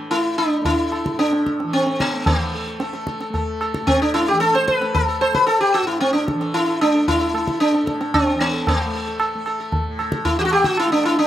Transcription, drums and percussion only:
0.11 tabla tin
0.38 tabla na
0.65 tabla tin, tabla ge
0.92 tabla na
1.06 tabla ke
1.19 tabla te
1.33 tabla te
1.46 tabla ke
1.60 tabla te
1.74 tabla te
1.87 tabla te
2.00 tabla ke
2.13 tabla te
2.26 tabla tin, tabla ge
2.80 tabla te
2.93 tabla te
3.07 tabla ke
3.21 tabla te
3.34 tabla tin, tabla ge
3.61 tabla na
3.74 tabla ke
3.87 tabla tin, tabla ge
4.14 tabla na
4.41 tabla te
4.55 tabla te
4.68 tabla ke
4.82 tabla te
4.95 tabla tin, tabla ge
5.21 tabla na
5.35 tabla ke
5.48 tabla tin
5.75 tabla na
6.01 tabla te
6.15 tabla te
6.28 tabla ke
6.41 tabla te
6.54 tabla tin
6.81 tabla na
7.08 tabla tin, tabla ge
7.35 tabla na
7.48 tabla ke
7.61 tabla te
7.74 tabla te
7.87 tabla ke
8.01 tabla te
8.14 tabla na, tabla ge
8.40 tabla te
8.67 tabla tin, tabla ge
9.20 tabla na
9.46 tabla na
9.72 tabla tin, tabla ge
9.99 tabla na
10.12 tabla ke
10.25 tabla tin, tabla ge
10.51 tabla na
10.64 tabla ke
10.77 tabla na
11.04 tabla na

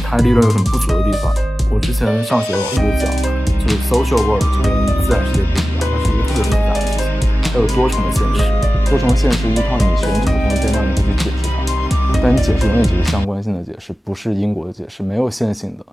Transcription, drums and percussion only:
0.19 kick, closed hi-hat
0.42 closed hi-hat
0.50 closed hi-hat
0.58 closed hi-hat
0.66 closed hi-hat
0.74 closed hi-hat
0.81 closed hi-hat
0.89 kick, closed hi-hat
1.13 open hi-hat
1.24 kick
1.36 closed hi-hat
1.59 kick, closed hi-hat
1.83 kick, snare
2.77 kick, closed hi-hat
3.00 closed hi-hat
3.06 closed hi-hat
3.12 closed hi-hat
3.18 closed hi-hat
3.24 closed hi-hat
3.47 kick, closed hi-hat
3.70 snare, clap, closed hi-hat
3.94 closed hi-hat
4.17 closed hi-hat
4.41 closed hi-hat
4.64 kick, closed hi-hat
4.88 kick, closed hi-hat
4.99 kick
5.11 closed hi-hat
5.34 kick, closed hi-hat
5.57 snare, clap, closed hi-hat
5.81 closed hi-hat
6.05 kick, closed hi-hat
6.28 closed hi-hat, open hi-hat
6.36 closed hi-hat
6.44 closed hi-hat
6.52 kick, closed hi-hat
6.75 closed hi-hat
6.81 closed hi-hat
6.87 closed hi-hat
6.93 closed hi-hat
6.98 closed hi-hat
7.22 kick, closed hi-hat
7.45 snare, clap, closed hi-hat
7.69 closed hi-hat
7.92 closed hi-hat
8.16 closed hi-hat
8.39 kick, closed hi-hat
8.62 kick, closed hi-hat
8.74 kick
8.86 closed hi-hat
9.09 kick, closed hi-hat
9.32 snare, clap, closed hi-hat
9.56 closed hi-hat
9.80 kick, closed hi-hat
10.03 closed hi-hat, open hi-hat
10.15 closed hi-hat
10.27 kick, closed hi-hat
10.50 closed hi-hat
10.56 closed hi-hat
10.62 closed hi-hat
10.68 closed hi-hat
10.74 closed hi-hat
10.97 kick, closed hi-hat
11.20 snare, clap, closed hi-hat
11.44 closed hi-hat
11.67 closed hi-hat
11.91 closed hi-hat
12.14 kick, closed hi-hat
12.37 kick, closed hi-hat
12.49 kick
12.61 closed hi-hat
12.84 kick, closed hi-hat
13.07 snare, clap, closed hi-hat

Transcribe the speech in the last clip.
他的立论有什么不足的地方？我之前上学老师就讲，就是 social world 就跟自然世界不一样，它是一个特别复杂的事情，它有多重的现实。多重现实依靠你选取不同的变量，你可以去解释它。但你解释永远只是相关性的解释，不是因果的解释，没有线性的。